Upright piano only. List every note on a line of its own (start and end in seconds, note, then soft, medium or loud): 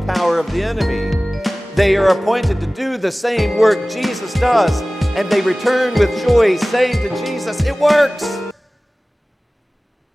0.00 0.55 G3 medium
0.00 0.55 F4 medium
0.00 0.55 A4 medium
0.00 0.56 A#4 loud
0.79 1.85 G3 loud
0.79 1.86 F4 medium
0.79 1.86 G4 medium
0.79 1.86 A#4 loud
1.97 2.75 G3 medium
1.97 2.75 F4 medium
1.97 2.75 A4 medium
1.97 2.75 A#4 loud
3.37 4.43 F3 loud
3.37 4.43 D#4 medium
3.37 4.44 G4 medium
3.37 4.44 G#4 loud
4.52 5.70 F3 medium
4.52 5.70 D#4 medium
4.52 5.71 G4 medium
4.52 5.71 G#4 loud
5.94 7.01 F3 medium
5.94 7.01 D#4 medium
5.94 7.02 G4 medium
5.94 7.02 G#4 loud
7.10 8.14 F3 medium
7.10 8.14 D#4 medium
7.10 8.15 G4 medium
7.10 8.15 G#4 loud
8.21 8.51 G3 medium
8.21 8.51 F4 medium
8.21 8.51 A4 medium
8.21 8.51 A#4 loud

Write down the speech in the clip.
power of the enemy. They are appointed to do the same work Jesus does, and they return with joy, saying to Jesus, It works.